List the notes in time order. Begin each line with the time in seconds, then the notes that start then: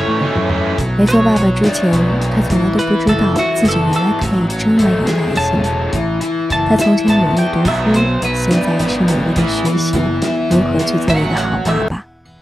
Already playing: E3 A3 C#4 C#5
0.08 A2
0.21 E3 A3 C#4, high tom
0.35 F#2, mid tom
0.49 E3 A3 C#4, mid tom
0.78 B1 F#3, kick, closed hi-hat
1.07 F#3 C#5, closed hi-hat
1.35 B1 F#3, closed hi-hat
1.63 D4, snare, closed hi-hat
1.91 B1 B3, closed hi-hat
2.20 F#3, closed hi-hat
2.49 A1 E3, kick, closed hi-hat
2.78 E3 B4, closed hi-hat
3.07 F#1 E3 A4, kick, closed hi-hat
3.35 E4 F#4, snare, closed hi-hat
3.63 F#1 B3, closed hi-hat
3.69 A4
3.91 E3, closed hi-hat
3.96 A4
4.20 A1 F#3, kick, closed hi-hat
4.49 F#3, closed hi-hat
4.77 A1 A3, closed hi-hat
5.06 G#4, snare, closed hi-hat
5.35 E1 C#4 A5, closed hi-hat
5.64 F#3, closed hi-hat
5.93 A1 E3, kick, closed hi-hat
6.21 E3, closed hi-hat
6.50 F#1 E3 A5, kick, closed hi-hat
6.78 E4 E5, snare, closed hi-hat
7.07 A1 B3 A5, closed hi-hat
7.36 E3 G5, closed hi-hat
7.65 B1 F#3 B3 D4 E5, kick, closed hi-hat
7.94 F#3 B3 C5, closed hi-hat
8.22 B1 F#3 B3 B4, closed hi-hat
8.51 F#3 B3 D4, snare, closed hi-hat
8.79 G#1 F#3 B3, closed hi-hat
9.08 F#3 B3, closed hi-hat
9.36 A1 E3 B3 E4, kick, closed hi-hat
9.65 E3 B3, closed hi-hat
9.93 F#1 E3 B3, kick, closed hi-hat
10.22 E3 B3 E4, snare, closed hi-hat
10.50 F#1 E3 B3, closed hi-hat
10.79 E3 B3, closed hi-hat
11.08 A1 F#3 A3 C#4 F#5, kick, closed hi-hat
11.36 F#3 A3 F#5, closed hi-hat
11.65 A1 F#3 A3 E5, closed hi-hat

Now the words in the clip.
没做爸爸之前，他从来都不知道自己原来可以这么有耐心。他从前努力读书，现在是努力的学习如何去做一个好爸爸。